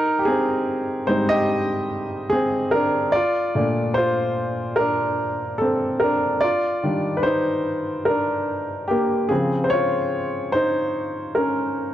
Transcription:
0.00 0.18 D#4 medium
0.00 0.20 A#4 loud
0.19 0.26 G4 medium
0.25 1.05 C4 medium
0.25 1.10 G#4 medium
1.07 2.27 G#2 medium
1.07 2.28 G3 soft
1.07 2.28 C4 medium
1.07 1.29 D#4 medium
1.07 1.28 C5 medium
1.29 2.28 G4 medium
1.29 2.34 D#5 loud
2.30 2.70 C4 medium
2.30 2.73 G#4 medium
2.71 2.83 D4 medium
2.71 2.81 A#4 medium
3.12 3.93 F4 medium
3.12 3.98 D5 loud
3.55 4.74 A#2 medium
3.55 4.74 A3 soft
3.55 4.75 D4 medium
3.94 4.75 F4 medium
3.94 4.73 C5 medium
4.76 5.57 D4 medium
4.76 5.62 A#4 medium
5.58 5.99 C4 medium
5.58 5.97 A4 medium
6.00 6.40 D4 medium
6.00 6.43 A#4 medium
6.41 7.15 F4 medium
6.41 7.13 D5 loud
6.83 9.26 D#3 medium
6.83 9.26 G3 soft
6.83 8.07 D4 medium
7.17 7.24 B4 medium
7.23 8.04 D#4 medium
7.23 8.02 C5 medium
8.05 8.86 D4 medium
8.05 8.91 A#4 medium
8.88 9.28 A#3 medium
8.88 9.31 G4 medium
9.29 9.86 C#3 medium
9.29 9.86 F3 soft
9.29 9.63 C4 medium
9.29 9.65 G#4 medium
9.64 9.71 C5 medium
9.70 10.50 F4 medium
9.70 10.55 C#5 medium
10.52 11.32 D#4 medium
10.52 11.31 C5 medium
11.35 11.93 C#4 medium
11.35 11.93 A#4 medium

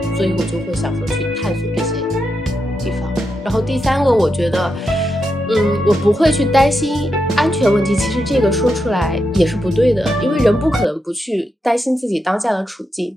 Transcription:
0.00 0.59 A1 medium
0.00 0.73 A2 medium
0.00 1.13 C#5 medium
0.00 closed hi-hat medium
0.05 0.73 G#3 medium
0.05 0.74 C#4 medium
0.05 0.75 E4 medium
0.38 snare loud
0.38 closed hi-hat medium
0.73 1.29 G#1 medium
0.73 1.25 G#3 medium
0.73 1.24 C#4 medium
0.73 1.23 E4 medium
0.73 kick medium
0.73 closed hi-hat medium
1.07 1.80 B4 medium
1.07 kick medium
1.07 closed hi-hat medium
1.24 1.78 G#3 soft
1.24 1.76 C#4 soft
1.24 1.76 E4 soft
1.42 1.98 A1 medium
1.42 closed hi-hat medium
1.76 2.45 A2 medium
1.76 2.46 C#4 medium
1.76 2.46 E4 medium
1.76 2.13 A4 medium
1.76 snare medium
1.76 closed hi-hat medium
2.10 2.39 A1 medium
2.10 4.16 B4 medium
2.10 closed hi-hat medium
2.46 2.74 B1 medium
2.46 2.79 B2 medium
2.46 2.80 F#3 medium
2.46 2.81 B3 medium
2.46 2.82 D4 medium
2.46 kick loud
2.46 closed hi-hat medium
2.79 3.36 B1 medium
2.79 3.49 B2 medium
2.79 3.50 F#3 medium
2.79 3.51 B3 medium
2.79 closed hi-hat medium
2.83 3.51 D4 medium
3.15 snare loud
3.15 closed hi-hat medium
3.50 3.77 G#1 medium
3.50 4.02 B2 medium
3.50 4.02 F#3 medium
3.50 4.01 B3 medium
3.50 4.00 D4 medium
3.50 kick medium
3.50 closed hi-hat medium
3.83 4.12 F#1 loud
3.83 kick medium
3.83 closed hi-hat medium
4.02 4.52 F#3 soft
4.02 4.52 B3 medium
4.02 4.53 D4 medium
4.18 4.74 F#1 medium
4.18 closed hi-hat medium
4.52 4.87 B2 medium
4.52 4.87 F#3 medium
4.52 4.88 B3 medium
4.52 4.88 D4 medium
4.52 snare loud
4.52 closed hi-hat medium
4.86 5.43 F#1 medium
4.86 5.55 F#2 medium
4.86 5.56 F#3 medium
4.86 5.57 A3 medium
4.86 5.57 C#4 medium
4.86 5.23 E5 loud
4.86 kick medium
4.86 closed hi-hat medium
5.22 5.54 C#5 loud
5.22 closed hi-hat medium
5.55 6.12 F#1 medium
5.55 6.24 F#2 medium
5.55 6.25 F#3 medium
5.55 6.27 A3 medium
5.55 6.27 C#4 medium
5.55 6.25 C#5 medium
5.55 closed hi-hat medium
5.90 snare loud
5.90 closed hi-hat medium
6.25 6.81 G#1 medium
6.25 6.77 F#2 medium
6.25 6.78 F#3 medium
6.25 6.77 A3 medium
6.25 6.76 C#4 medium
6.25 7.08 B4 medium
6.25 kick medium
6.25 closed hi-hat medium
6.59 kick medium
6.59 closed hi-hat medium
6.77 7.27 F#3 soft
6.77 7.28 A3 soft
6.77 7.28 C#4 medium
6.95 7.64 F#1 medium
6.95 closed hi-hat medium
7.13 7.66 A4 medium
7.27 7.97 F#2 medium
7.27 7.97 F#3 medium
7.27 7.98 A3 medium
7.27 7.98 C#4 medium
7.27 snare loud
7.27 closed hi-hat medium
7.63 7.91 C#2 medium
7.63 8.00 C#5 medium
7.63 snare soft
7.63 closed hi-hat medium
7.97 8.26 D2 medium
7.97 8.30 D3 medium
7.97 8.31 F3 medium
7.97 8.32 A3 medium
7.97 8.33 E4 medium
7.97 8.35 B4 medium
7.97 kick loud
7.97 closed hi-hat medium
8.31 8.87 D2 loud
8.31 9.00 D3 medium
8.31 9.01 F3 medium
8.31 9.02 A3 medium
8.31 9.04 E4 medium
8.31 9.68 A4 medium
8.31 closed hi-hat medium
8.66 snare loud
8.66 closed hi-hat medium
9.01 9.29 D2 medium
9.01 9.53 D3 medium
9.01 9.53 F3 medium
9.01 9.53 A3 medium
9.01 9.51 E4 medium
9.01 kick medium
9.01 closed hi-hat medium
9.35 9.64 A1 medium
9.35 kick medium
9.35 closed hi-hat medium
9.52 10.03 F3 soft
9.52 10.03 A3 medium
9.52 10.04 E4 medium
9.69 9.97 G#1 medium
9.69 closed hi-hat medium
10.03 10.18 G#1 medium
10.03 10.73 D3 medium
10.03 10.73 F3 medium
10.03 10.74 A3 medium
10.03 10.75 E4 medium
10.03 10.71 D5 medium
10.03 snare loud
10.03 closed hi-hat medium
10.39 10.53 A1 medium
10.39 kick medium
10.39 closed hi-hat medium
10.55 10.70 B1 medium
10.73 10.85 A1 medium
10.73 10.85 A2 medium
10.73 10.85 G#3 medium
10.73 10.85 C#4 medium
10.73 10.85 E4 medium
10.73 10.85 F#5 loud
10.73 kick loud
10.73 closed hi-hat medium

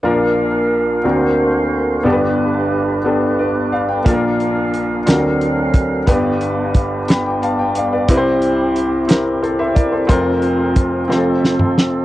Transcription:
0.03 1.00 A#1 soft
0.03 1.00 A#2 soft
0.03 0.96 A#3 medium
0.03 1.04 A#3 soft
0.03 0.96 D4 medium
0.03 1.03 D4 soft
0.03 4.02 D4 soft
0.03 1.03 F4 soft
0.03 0.96 F4 medium
0.03 2.03 A#4 medium
0.03 1.04 A#4 medium
0.03 0.97 A#4 medium
0.03 2.03 F5 soft
1.04 2.01 D2 soft
1.04 2.01 D3 soft
1.04 2.05 A#3 medium
1.04 1.97 C4 soft
1.04 2.05 C4 soft
1.04 1.97 D4 soft
1.04 4.03 D4 soft
1.04 1.97 F#4 soft
1.04 2.04 F#4 soft
1.04 2.05 F#4 soft
1.04 1.97 A#4 medium
1.04 2.04 C5 medium
2.03 4.02 G1 medium
2.03 4.02 G2 medium
2.03 2.97 B3 medium
2.03 4.05 B3 medium
2.03 2.97 D4 medium
2.03 2.98 G4 medium
2.03 4.05 G4 soft
2.03 2.12 A4 medium
2.03 4.05 B4 medium
2.12 3.01 B4 medium
3.04 3.97 B3 soft
3.04 3.98 D4 soft
3.04 3.98 G4 soft
3.04 3.98 A4 medium
3.39 3.71 B4 soft
3.39 3.71 D5 soft
3.72 3.89 D5 soft
3.72 3.88 F5 medium
3.89 4.21 G5 soft
4.04 5.03 A#1 medium
4.04 5.02 A#2 medium
4.04 4.98 A#3 medium
4.04 4.98 D4 medium
4.04 5.06 D4 soft
4.04 4.99 F4 medium
4.04 4.13 A4 medium
4.04 5.07 A#4 medium
4.04 6.06 F5 soft
4.04 kick medium
4.04 closed hi-hat medium
4.13 5.02 A#4 medium
4.40 closed hi-hat soft
4.74 closed hi-hat soft
5.06 6.04 D2 soft
5.06 6.04 D3 soft
5.06 6.07 F#3 medium
5.06 5.99 C4 soft
5.06 6.07 C4 soft
5.06 5.99 D4 soft
5.06 8.06 D4 soft
5.06 5.14 F4 soft
5.06 6.00 A#4 medium
5.06 6.07 A#4 medium
5.06 snare medium
5.06 closed hi-hat medium
5.13 6.03 F#4 soft
5.41 closed hi-hat soft
5.74 kick medium
5.74 closed hi-hat soft
6.06 8.05 G1 medium
6.06 8.05 G2 medium
6.06 7.00 B3 medium
6.06 8.07 B3 soft
6.06 7.00 D4 medium
6.06 7.00 G4 medium
6.06 10.06 G4 medium
6.06 7.01 B4 medium
6.06 kick medium
6.06 closed hi-hat medium
6.41 closed hi-hat soft
6.74 kick medium
6.74 closed hi-hat soft
7.08 7.25 G5 soft
7.08 7.24 B5 soft
7.08 snare medium
7.08 closed hi-hat medium
7.26 7.41 G5 medium
7.42 7.58 F5 soft
7.42 7.58 A5 medium
7.42 closed hi-hat soft
7.59 7.75 G5 medium
7.75 7.91 D5 soft
7.75 7.92 F5 soft
7.75 closed hi-hat medium
7.93 8.09 B4 soft
7.93 8.24 D5 soft
8.08 10.06 C2 medium
8.08 10.06 C3 medium
8.08 9.01 C4 medium
8.08 11.08 C4 medium
8.08 9.02 E4 medium
8.08 10.09 E4 soft
8.08 9.02 G4 medium
8.08 8.16 B4 medium
8.08 kick medium
8.08 closed hi-hat medium
8.17 9.06 C5 medium
8.42 closed hi-hat soft
8.76 closed hi-hat soft
9.07 10.01 C4 medium
9.07 10.01 E4 soft
9.07 10.02 G4 soft
9.07 9.43 A#4 medium
9.07 snare medium
9.07 closed hi-hat medium
9.43 9.59 A4 soft
9.43 9.58 C5 soft
9.43 closed hi-hat soft
9.59 9.76 C5 soft
9.59 9.75 E5 medium
9.75 9.92 A#4 soft
9.75 9.91 D5 medium
9.75 kick medium
9.75 closed hi-hat soft
9.92 10.25 A4 soft
9.92 10.07 C5 soft
10.07 11.05 F1 medium
10.07 11.06 F2 medium
10.07 11.01 C4 medium
10.07 11.08 F4 soft
10.07 11.01 F4 medium
10.07 11.08 A#4 medium
10.07 11.02 A#4 medium
10.07 11.02 C5 medium
10.07 kick medium
10.07 closed hi-hat medium
10.42 closed hi-hat soft
10.76 kick medium
10.76 closed hi-hat soft
11.08 12.05 F1 medium
11.08 12.05 F2 medium
11.08 12.02 C4 medium
11.08 12.05 C4 medium
11.08 12.02 F4 soft
11.08 12.05 F4 soft
11.08 11.16 G4 soft
11.08 12.05 A4 medium
11.08 12.03 C5 medium
11.08 snare soft
11.16 12.05 A4 soft
11.44 snare medium
11.59 mid tom soft
11.78 snare medium

